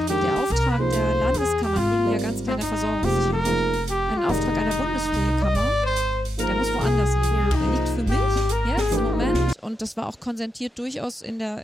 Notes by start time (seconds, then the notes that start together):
Already playing: F2
0.07 D#3 G#3 D4 G4 A#4, closed hi-hat
0.36 muted upright bass stroke, open hi-hat
0.50 C2 A#4, open hi-hat
0.69 B4
0.78 F3 A#3 D#4 G#4 C5
0.92 closed hi-hat
1.20 kick
1.34 E2 G#4, closed hi-hat
1.63 G4, open hi-hat
1.76 G#1 F4, open hi-hat
2.05 G3 C4 F4 A#4 D5
2.19 open hi-hat
2.48 C4
2.61 D#4, closed hi-hat
3.02 F1 F3 A#3 D#4 G4 G#4 C5, open hi-hat
3.32 A#4
3.45 F3 A#3 D#4 G#4 A#4, closed hi-hat
3.73 open hi-hat
3.87 G4, closed hi-hat
4.15 F4, muted upright bass stroke
4.29 F1 D#3 G#3 D#4 G4 A#4 D5, open hi-hat
4.71 closed hi-hat
5.12 C2, open hi-hat
5.43 D#5
5.54 G#1 D5, open hi-hat
5.83 C5
5.96 closed hi-hat
6.25 open hi-hat
6.37 F3 A#3 D#4 G#4 A#4 C5, closed hi-hat
6.43 A#4
6.67 open hi-hat
6.80 C2 G#4, open hi-hat
6.85 G#4
7.23 closed hi-hat
7.51 D#4, kick, ride
7.55 D#4
7.65 F3 A#3 D#4 G#4 C5
8.06 G#1 G4, open hi-hat
8.36 snare
8.49 A#4, closed hi-hat
8.77 G#4, snare, open hi-hat
8.91 E3 A3 D4 G4 B4, closed hi-hat
8.96 G4
9.10 D#4
9.19 F3 A#3 D#4 F4 G#4 C5
9.24 F4
9.33 C2, snare
9.47 snare